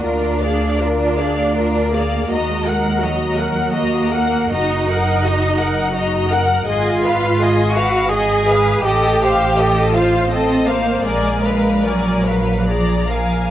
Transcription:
<<
  \new Staff \with { instrumentName = "Violin section" } { \time 3/4 \key ees \minor \tempo 4 = 81 d''8 f''8 d''8 f''8 d''8 f''8 | bes''8 ges''8 bes''8 ges''8 bes''8 ges''8 | bes''8 ges''8 bes''8 ges''8 bes''8 ges''8 | aes''8 f''8 aes''8 f''8 aes''8 f''8 |
a''8 f''8 a''8 f''8 a''8 f''8 | aes''8 f''8 aes''8 f''8 bes''8 aes''8 | }
  \new Staff \with { instrumentName = "Violin section" } { \time 3/4 \key ees \minor bes'8 d''8 bes'8 d''8 bes'8 d''8 | ees''8 ges''8 ees''8 ges''8 ees''8 ges''8 | ees''8 ges''8 ees''8 ges''8 ees''8 ges''8 | ees''8 f''8 ees''8 f''8 ees''8 f''8 |
ees''8 f''8 ees''8 f''8 ees''8 f''8 | d''8 bes'8 d''8 bes'8 d''8 f''8 | }
  \new Staff \with { instrumentName = "Viola section" } { \time 3/4 \key ees \minor f'8 aes'8 f'8 aes'8 f'8 aes'8 | ges'8 bes'8 ges'8 bes'8 ges'8 bes'8 | ges'8 bes'8 ges'8 bes'8 ges'8 bes'8 | aes'8 ces''8 aes'8 ces''8 aes'8 ces''8 |
a'8 c''8 a'8 c''8 a'8 c''8 | bes'8 ces''8 bes'8 ces''8 aes'8 bes'8 | }
  \new Staff \with { instrumentName = "Cello section" } { \time 3/4 \key ees \minor d'2~ d'8 bes8 | aes4 ges4 bes4 | ees'2~ ees'8 r8 | f'4. ges'8 aes'4 |
g'4. f'8 c'8 bes8 | aes4 ges4 f4 | }
  \new Staff \with { instrumentName = "Double bass section" } { \clef bass \time 3/4 \key ees \minor d,2. | ees,2. | ges,,2. | aes,,2. |
a,,2. | bes,,2. | }
>>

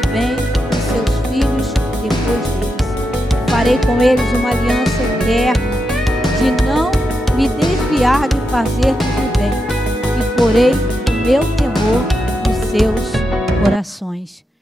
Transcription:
<<
  \new Staff \with { instrumentName = "Lead electric guitar" } { \time 4/4 \key fis \dorian \tempo 4 = 87 b'2~ b'8 r4. | r4 a'4 cis''8. dis''8. cis''8 | b'8 dis''2 r4. | r4 gis'4 b'2 |
e'4. fis'4. cis''4 | }
  \new Staff \with { instrumentName = "Grand piano" } { \time 4/4 \key fis \dorian <b cis' e' gis'>8. <b cis' e' gis'>8 <b cis' e' gis'>8. <b cis' e' gis'>8 <b cis' e' gis'>8. <b cis' e' gis'>8. | <a cis' fis' a'>8. <a cis' fis' a'>8 <a cis' fis' a'>8. <a cis' fis' gis'>8 <a cis' fis' a'>8. <a cis' fis' a'>8. | <b dis' fis' a'>8. <b dis' fis' a'>8 <b dis' fis' a'>8. <b dis' fis' a'>8 <b dis' fis' gis'>8. <b dis' fis' a'>8. | <b dis' fis' gis'>8. <b dis' fis' gis'>8 <b dis' fis' gis'>8. <b dis' fis' b'>8 <b dis' fis' gis'>8. <b dis' fis' b'>8. |
<b cis' e' gis'>8. <b cis' e' b'>8 <b cis' e' gis'>8. <fis b e' fis'>8 <fis b e' gis'>8. <fis b e' fis'>8. | }
  \new Staff \with { instrumentName = "Clean electric guitar" } { \time 4/4 \key fis \dorian cis'16 r16 b16 r8 gis16 r16 b16 r16 gis16 r16 gis16 b16 r8 gis16 | cis'16 r16 b16 r8 a16 r16 b16 r16 a16 r16 a16 r8 fis16 a16 | cis'16 r16 b16 r8 a16 r16 b16 r16 a16 r16 a16 b16 r8 a16 | cis'16 r16 b16 r8 gis16 r16 b16 r16 gis16 r16 gis16 r8 fis16 gis16 |
b16 r16 gis16 r8 fis16 r16 gis16 r16 a16 r16 b16 a16 r8 b16 | }
  \new Staff \with { instrumentName = "FM bass" } { \clef bass \time 4/4 \key fis \dorian gis,,8 gis,,8 gis,,8 a,,8 gis,,8 gis,,8 gis,,8 eis,,8 | fis,,8 fis,,8 fis,,8 gis,,8 fis,,8 fis,,8 fis,,8 eis,,8 | fis,,8 fis,,8 fis,,8 gis,,8 fis,,8 fis,,8 fis,,8 g,,8 | gis,,8 gis,,8 gis,,8 a,,8 gis,,8 gis,,8 gis,,8 g,,8 |
gis,,8 gis,,8 gis,,8 b,,8 e,,8 e,,8 e,,8 ais,,8 | }
  \new DrumStaff \with { instrumentName = "Drums" } \drummode { \time 4/4 <hh bd>16 hh16 hh16 <hh bd>16 sn16 hh16 <hh bd>16 hh16 <hh bd>16 hh16 <hh bd>16 hh16 sn16 hh16 hh16 hh16 | <hh bd>16 hh16 hh16 <hh bd>16 sn16 hh16 <hh bd>16 hh16 hh16 hh16 hh16 hh16 sn16 hh16 hh16 hh16 | <hh bd>16 hh16 hh16 <hh bd>16 sn16 hh16 <hh bd>16 hh16 <hh bd>16 hh16 <hh bd>16 hh16 sn16 hh16 hh16 hh16 | <hh bd>16 hh16 hh16 <hh bd>16 sn16 hh16 <hh bd>16 hh16 hh16 hh16 hh16 hh16 sn16 hh16 hh16 hh16 |
<hh bd>16 hh16 hh16 <hh bd>16 sn16 hh16 <hh bd>16 hh16 <hh bd>16 hh16 <hh bd>16 hh16 tommh8 toml16 tomfh16 | }
>>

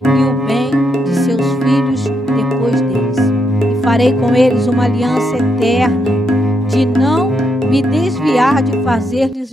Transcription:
<<
  \new Staff \with { instrumentName = "Kalimba" } { \time 7/4 \key aes \mixolydian \tempo 4 = 135 c'4 aes'8 des'8 aes'8 c'8 aes'8 c'4 aes'8 c'8 aes'8 c'8 aes'8 | c'4 aes'8 c'8 aes'8 c'8 aes'8 c'4 aes'8 c'8 aes'8 c'8 aes'8 | c'4 aes'8 c'8 aes'8 c'8 aes'8 c'4 aes'8 c'8 aes'8 r4 | }
  \new Staff \with { instrumentName = "Cello" } { \clef bass \time 7/4 \key aes \mixolydian des8 r16 des8. des8 r16 f8 r16 des8 des8. aes,8. des8 r16 c8 r16 bes,16 r16 | aes,8 r16 aes,8. aes,8 r16 c8 r16 aes,8 aes,8. ees8. aes,8 r16 ges,8 r16 aes,16 r16 | aes,8 r16 aes,8. aes,8 r16 c8 r16 aes,8 aes,8. ees8. aes,8 r16 ges,16 r4 | }
>>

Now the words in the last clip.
e o bem de seus filhos depois deles. E farei com eles uma aliança eterna, de não me desviar de fazer-lhes